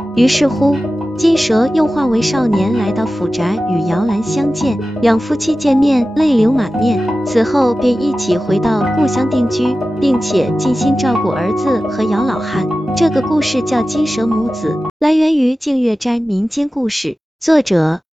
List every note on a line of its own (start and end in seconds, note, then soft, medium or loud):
0.00 0.47 G#2 soft
0.00 0.53 D#4 soft
0.00 0.17 F#4 soft
0.00 0.34 D#5 soft
0.00 0.53 F#5 soft
0.00 0.51 B5 soft
0.17 0.71 D#3 soft
0.17 0.44 F#4 soft
0.34 0.61 D#5 soft
0.50 2.50 G#2 soft
0.50 0.77 B5 soft
0.68 0.95 F#4 soft
0.84 1.38 D#4 soft
0.84 1.11 D#5 soft
1.01 1.28 B5 soft
1.18 1.45 F#4 soft
1.35 1.62 D#5 soft
1.52 1.79 F#5 soft
1.68 1.96 F#4 soft
1.85 2.13 D#5 soft
2.02 2.30 B5 soft
2.20 2.54 D#3 soft
2.20 2.47 F#4 soft
2.37 2.54 D#5 soft
2.53 4.57 G#2 medium
2.53 2.81 B5 medium
2.70 2.98 F#4 soft
2.87 3.43 D#4 soft
2.87 3.15 D#5 soft
3.06 3.33 B5 soft
3.22 3.50 F#4 soft
3.40 3.67 D#5 soft
3.57 3.85 F#5 medium
3.74 4.02 F#4 soft
3.92 4.20 D#5 soft
4.09 4.37 B5 soft
4.26 4.62 D#3 soft
4.26 4.55 F#4 soft
4.43 4.61 D#5 soft
4.61 6.69 G#2 soft
4.61 4.89 B5 soft
4.79 5.07 G#4 soft
4.96 5.53 D#4 soft
4.96 5.25 D#5 soft
5.13 5.42 B5 soft
5.31 5.59 G#4 soft
5.49 5.77 D#5 soft
5.67 5.95 G#5 soft
5.84 6.12 G#4 soft
6.01 6.30 D#5 soft
6.20 6.49 B5 soft
6.38 6.74 D#3 soft
6.38 6.67 G#4 soft
6.55 6.73 D#5 soft
6.74 8.76 G#2 medium
6.74 7.02 F#5 medium
6.92 7.20 F#4 soft
7.08 7.64 D#4 medium
7.08 7.37 B5 medium
7.27 7.54 D#5 medium
7.45 7.72 F#4 medium
7.61 7.88 B5 medium
7.79 8.06 D#5 medium
7.97 8.23 F#4 soft
8.14 8.40 B5 medium
8.31 8.57 D#5 medium
8.48 9.01 D#3 medium
8.48 8.74 F#4 medium
8.64 8.91 B5 medium
8.80 10.79 G#2 medium
8.80 9.07 F#5 medium
8.80 10.79 D#6 soft
8.80 10.80 F#6 soft
8.87 10.82 B6 soft
8.98 9.25 F#4 medium
9.15 9.69 D#4 medium
9.15 9.42 B5 medium
9.33 9.59 D#5 medium
9.49 9.75 F#4 medium
9.65 9.92 B5 medium
9.81 10.08 D#5 medium
9.97 10.25 F#4 medium
10.14 10.41 B5 medium
10.30 10.58 D#5 medium
10.47 10.81 D#3 medium
10.47 10.75 F#4 medium
10.65 10.82 B5 medium
10.81 12.84 G#2 medium
10.81 11.09 F#5 medium
10.97 11.25 F#4 soft
11.15 11.70 D#4 soft
11.15 11.43 C#6 medium
11.32 11.60 D#5 soft
11.48 11.77 F#4 medium
11.67 11.95 C#6 medium
11.84 12.12 D#5 medium
12.00 12.29 F#4 soft
12.18 12.46 C#6 soft
12.36 12.64 D#5 soft
12.53 13.10 D#3 soft
12.53 12.82 F#4 soft
12.71 12.99 C#6 soft
12.87 14.90 G#2 soft
12.87 13.17 F#5 soft
13.06 13.34 F#4 soft
13.23 13.80 D#4 soft
13.23 13.52 C#6 soft
13.41 13.70 D#5 soft
13.60 13.88 F#4 soft
13.77 14.06 C#6 soft
13.95 14.23 D#5 soft
14.12 14.41 F#4 soft
14.31 14.60 C#6 soft
14.49 14.77 D#5 soft
14.67 14.90 D#3 soft
14.67 14.90 F#4 soft
14.85 14.90 C#6 soft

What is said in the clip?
于是乎，金蛇又化为少年来到府宅与姚兰相见，两夫妻见面泪流满面。此后便一起回到故乡定居，并且尽心照顾儿子和姚老汉。这个故事叫《金蛇母子》，来源于净月斋民间故事，作者。